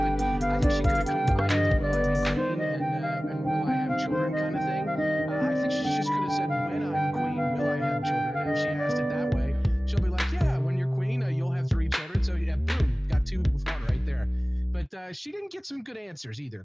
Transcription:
Already playing: G1 D3 G3 G4 B4 G5
0.19 B3 G5, closed hi-hat
0.30 F1
0.41 B3 F5, closed hi-hat
0.46 G1
0.63 G1 D3 D5, kick, closed hi-hat
0.84 G1 F5, kick, closed hi-hat
0.90 closed hi-hat
0.95 closed hi-hat
1.01 closed hi-hat
1.06 D3 G5, closed hi-hat
1.27 G2, kick, closed hi-hat
1.39 F5, cross-stick
1.50 D3 D#5, clap, closed hi-hat
1.71 G1 D3, kick
1.82 D5
1.93 B3, closed hi-hat
2.04 closed hi-hat
2.15 B3, open hi-hat
2.26 clap
2.36 C3 D#3 G3 D#4 C5
2.58 D#5
2.80 D#3 G5
3.02 F5
3.23 D#3
3.45 D#3 G5
3.67 C4 G5
3.89 C4 F5
4.10 D#3 C5
4.32 D#5
4.54 D#3 G5
4.86 F5
4.97 D#3 D#5
5.19 D#3
5.30 D5
5.41 C4
5.63 C4
5.84 G2 D3 B4 G5
6.06 B5
6.28 D3 G5
6.49 F5
6.71 D3
6.93 D3 G5
7.15 B3 G5
7.37 B3 F5
7.58 D3 D5
7.80 F5
8.02 D3 G5
8.34 F5
8.45 D3 D#5
8.67 D3
8.78 D5
8.89 B3
9.10 B3
9.32 C2, kick
9.65 C2, kick
9.97 C2, kick
10.19 clap
10.41 C3, kick
11.71 C2, kick
11.93 clap
12.15 C2, kick
12.58 D#2
12.69 clap
12.80 G1, kick
13.13 F1, kick
13.34 D2
13.45 G1, kick
13.67 clap
13.78 F1
13.89 B1, kick

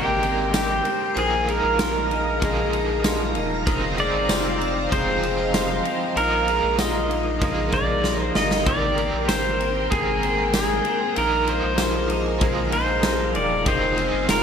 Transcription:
Already playing: G#1 D#3 G#3 A#3 C4 G4 A#4 D5 D#5 G5 A#5 C6
0.23 C4, ride
0.54 G4, snare, ride, tambourine
0.85 C4, ride
1.15 A#1 A#2 D#3 F3 A#3 D#4 G#4 C5 F5, ride
1.19 G#4
1.47 F3 G#3 A#3 D#4 G#4 A#4, ride
1.64 A#1
1.79 F4, snare, ride, tambourine
2.07 D#5, ride
2.12 D#4 G#5
2.16 A#5
2.40 F3 G#3 A#3, kick, ride
2.44 D#4 G#4
2.73 D#4, ride
3.04 F4, snare, ride, tambourine
3.35 D#1 D#4, ride
3.66 F1 D#3 F3 C4 D#4 G#4 C5, kick, ride
3.97 G#3 D#4 G#4 D5, ride
4.13 G1
4.29 F1 F4, snare, ride, tambourine
4.60 C4, ride
4.82 F5
4.88 F3 G#3 G#5
4.92 F1 C4 D#4 C5 A#5, kick, ride
4.98 G#4
5.22 C4, ride
5.38 C5
5.42 D#5
5.47 F5
5.54 F4, snare, ride, tambourine
5.85 C4, ride
6.16 A#1 A#2 D#3 F3 A#3 D#4 G#4 A#4, ride
6.48 G#3 A#3 D#4 G#4, ride
6.63 A#1
6.79 F4 D#5, snare, ride, tambourine
7.11 D#4, ride
7.39 F3 G#3 A#3, kick, ride
7.45 D#4 G#4
7.72 D#4 D5, kick, ride
8.04 F4, snare
8.23 C5
8.35 G1 D#4 D#5, snare
8.51 snare
8.66 G#1 D#3 G#3 C4 G4 A#4 D5 G5 C6, kick, ride
8.97 A#3 C4 G4 A#4, ride
9.13 A#1
9.28 G#1 C5, snare, ride, tambourine
9.60 C4, ride
9.90 G#1 G#3 A#3 C4 G#4, kick, ride
9.98 A#4
10.23 C4, ride
10.54 G#4, snare, ride, tambourine
10.85 C4, ride
11.16 A#1 A#2 D#3 F3 A#3 D#4 G#4 A#4 F5, ride
11.47 F3 G#3 A#3 D#4 G#4 C5, ride
11.64 A#1
11.78 F4, snare, ride, tambourine
12.10 D#4, ride
12.26 G#5
12.38 F3 G#3 A#3, kick, ride
12.44 D#4 G#4
12.72 D#4 C5, ride
13.03 F4, snare, ride, tambourine
13.35 D#1 D#4 D5 G5, ride
13.66 F1 D#3 F3 C4 D#4 G#4 C5, kick, ride
13.96 G#3 C4 D#4 G#4, ride
14.06 G#5
14.13 G1
14.28 F1 F4 A#4, snare, ride, tambourine

